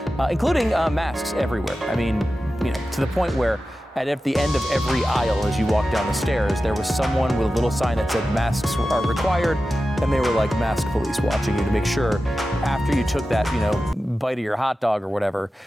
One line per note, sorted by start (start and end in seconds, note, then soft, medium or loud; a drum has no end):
0.00 1.90 C#3 medium
0.00 1.90 D#4 medium
0.07 1.90 C#2 medium
0.07 3.25 F3 medium
0.07 1.92 G#3 medium
0.07 kick loud
0.47 0.83 D#4 medium
0.47 0.83 F4 medium
0.47 0.83 G#4 medium
0.47 0.83 C#5 medium
0.47 kick medium
0.60 finger snap loud
0.87 kick medium
1.14 1.50 D#4 medium
1.14 1.50 F4 medium
1.14 1.50 G#4 medium
1.14 1.50 C#5 medium
1.40 kick medium
1.67 finger snap loud
1.81 1.94 D#4 medium
1.81 1.93 F4 medium
1.81 1.94 G#4 medium
1.81 1.93 C#5 loud
1.94 3.24 C#2 medium
1.94 3.27 C#3 medium
1.94 3.27 A#3 medium
1.94 2.48 C#4 medium
1.94 2.48 F4 medium
1.94 3.27 F4 medium
1.94 2.48 A#4 medium
1.94 2.48 C#5 loud
1.94 kick medium
2.21 kick loud
2.21 noise sweep medium
2.61 2.97 C#4 medium
2.61 2.98 F4 medium
2.61 2.98 A#4 medium
2.61 2.98 C#5 medium
2.61 kick medium
2.75 finger snap loud
3.01 kick medium
3.28 kick loud
3.28 snare medium
4.35 4.56 D#2 loud
4.35 10.47 C#3 medium
4.35 8.60 F#3 medium
4.35 8.60 A#3 medium
4.35 4.79 D#4 medium
4.35 10.47 D#4 medium
4.35 4.79 F#4 medium
4.35 4.79 A#4 medium
4.35 4.79 C#5 medium
4.35 4.90 C#6 loud
4.35 kick loud
4.35 closed hi-hat medium
4.35 crash medium
4.35 downlifter medium
4.62 closed hi-hat medium
4.75 4.86 D#3 loud
4.75 kick medium
4.89 5.09 D#2 medium
4.89 5.17 C6 loud
4.89 clap loud
4.89 closed hi-hat medium
5.15 5.36 C#2 medium
5.15 5.52 D#4 medium
5.15 5.52 F#4 medium
5.15 5.52 A#4 medium
5.15 5.52 C5 medium
5.15 5.44 A#5 loud
5.15 kick medium
5.15 closed hi-hat medium
5.42 5.63 C#2 medium
5.42 5.70 F#5 medium
5.42 closed hi-hat medium
5.69 5.90 D#2 medium
5.69 6.24 A#5 loud
5.69 kick loud
5.69 closed hi-hat medium
5.82 6.19 D#4 medium
5.82 6.19 F#4 medium
5.82 6.19 A#4 medium
5.82 6.19 C#5 medium
5.96 clap loud
5.96 closed hi-hat medium
6.09 6.20 C#2 medium
6.22 6.33 C2 medium
6.22 6.78 G#5 medium
6.22 kick medium
6.22 closed hi-hat medium
6.36 6.50 C#2 medium
6.49 6.70 D#2 loud
6.49 6.93 D#4 medium
6.49 6.93 F#4 medium
6.49 6.93 A#4 medium
6.49 6.93 D#5 medium
6.49 kick loud
6.49 closed hi-hat medium
6.76 7.83 F#5 medium
6.76 closed hi-hat medium
6.90 7.00 D#3 loud
6.90 kick loud
7.03 7.24 D#2 medium
7.03 clap loud
7.03 closed hi-hat medium
7.30 7.50 C#2 medium
7.30 7.66 D#4 medium
7.30 7.66 F#4 medium
7.30 7.66 A#4 medium
7.30 7.67 C#5 medium
7.30 kick loud
7.30 closed hi-hat medium
7.57 7.77 C#2 loud
7.57 closed hi-hat loud
7.83 8.04 D#2 medium
7.83 kick loud
7.83 closed hi-hat medium
7.97 8.33 D#4 medium
7.97 8.33 F#4 medium
7.97 8.33 A#4 medium
7.97 8.34 C#5 loud
8.10 clap loud
8.10 closed hi-hat medium
8.24 8.34 C#2 medium
8.37 8.47 A#1 medium
8.37 closed hi-hat medium
8.50 8.61 C2 medium
8.64 8.84 C#2 loud
8.64 12.88 F3 medium
8.64 10.49 G#3 medium
8.64 9.07 D#4 medium
8.64 9.08 F4 medium
8.64 9.08 G#4 medium
8.64 9.08 C#5 medium
8.64 9.19 C#6 loud
8.64 kick loud
8.64 closed hi-hat medium
8.90 closed hi-hat medium
9.04 9.14 C#3 loud
9.04 kick loud
9.17 9.38 D#2 medium
9.17 9.46 C6 loud
9.17 clap loud
9.17 closed hi-hat medium
9.44 9.65 C#2 loud
9.44 9.80 D#4 medium
9.44 9.81 F4 medium
9.44 9.81 G#4 medium
9.44 9.81 C#5 medium
9.44 9.73 A#5 medium
9.44 kick loud
9.44 closed hi-hat medium
9.71 9.92 C#2 medium
9.71 9.99 G#5 loud
9.71 closed hi-hat loud
9.98 10.18 D#2 medium
9.98 10.53 C6 loud
9.98 kick medium
9.98 closed hi-hat medium
10.11 10.47 D#4 medium
10.11 10.48 F4 medium
10.11 10.48 G#4 medium
10.11 10.48 A#4 medium
10.24 clap loud
10.24 closed hi-hat medium
10.38 10.48 C#2 medium
10.51 10.62 C#2 medium
10.51 13.93 C#3 medium
10.51 13.93 A#3 medium
10.51 11.37 C#4 medium
10.51 11.37 F4 medium
10.51 12.90 F4 medium
10.51 11.37 A#4 medium
10.51 11.37 C#5 medium
10.51 11.06 A#5 loud
10.51 kick medium
10.51 closed hi-hat medium
10.65 10.75 C2 medium
10.78 10.99 C#2 loud
10.78 kick loud
10.78 closed hi-hat medium
11.05 12.12 G#5 medium
11.05 closed hi-hat medium
11.18 11.29 C#3 loud
11.18 kick loud
11.32 11.52 C#2 medium
11.32 clap loud
11.32 closed hi-hat medium
11.58 11.79 A#1 medium
11.58 11.95 C#4 medium
11.58 11.95 F4 medium
11.58 11.95 A#4 medium
11.58 11.95 C#5 medium
11.58 kick medium
11.58 closed hi-hat medium
11.85 12.06 A#1 loud
11.85 closed hi-hat loud
12.12 12.33 C#2 medium
12.12 kick medium
12.12 closed hi-hat medium
12.25 12.62 C#4 medium
12.25 12.62 F4 medium
12.25 12.62 A#4 medium
12.25 12.62 C#5 loud
12.39 clap loud
12.39 closed hi-hat loud
12.52 12.63 A#1 medium
12.66 12.76 C2 medium
12.66 13.15 A#5 loud
12.66 closed hi-hat medium
12.79 12.89 C#2 medium
12.92 13.13 D#2 loud
12.92 13.93 F#3 medium
12.92 13.36 D#4 medium
12.92 13.93 D#4 medium
12.92 13.36 F#4 medium
12.92 13.36 A#4 medium
12.92 13.36 C#5 medium
12.92 kick loud
12.92 closed hi-hat medium
12.92 shaker medium
13.06 shaker soft
13.19 closed hi-hat medium
13.33 13.43 D#3 medium
13.33 kick loud
13.33 shaker medium
13.46 13.67 D#2 medium
13.46 13.71 A#5 medium
13.46 clap loud
13.46 closed hi-hat medium
13.46 shaker medium
13.60 shaker soft
13.73 13.93 C#2 medium
13.73 13.93 D#4 medium
13.73 13.93 F#4 medium
13.73 13.93 A#4 medium
13.73 13.93 C#5 medium
13.73 13.93 C6 medium
13.73 kick loud
13.73 closed hi-hat medium
13.86 shaker soft